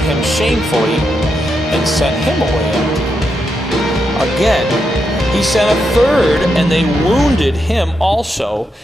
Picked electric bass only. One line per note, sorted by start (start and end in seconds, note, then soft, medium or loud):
0.00 0.18 D#2 loud
0.23 0.62 D#2 loud
0.72 0.91 D#3 medium
0.98 1.17 D#2 medium
1.23 1.61 D#2 medium
1.71 2.10 D#2 medium
2.21 2.41 D#2 loud
2.47 2.66 D#2 medium
2.70 2.90 D2 medium
2.97 3.16 C2 medium
3.22 3.41 C2 loud
3.44 3.64 C2 medium
3.69 3.89 C2 medium
3.96 4.15 C2 medium
4.19 4.58 C2 loud
4.69 4.89 C3 medium
4.96 5.15 C2 medium
5.20 5.58 C2 loud
5.69 6.07 C2 medium
6.18 6.38 C2 loud
6.43 6.62 C2 medium
6.68 6.87 C2 medium
6.92 7.12 C2 medium
7.18 7.41 C2 loud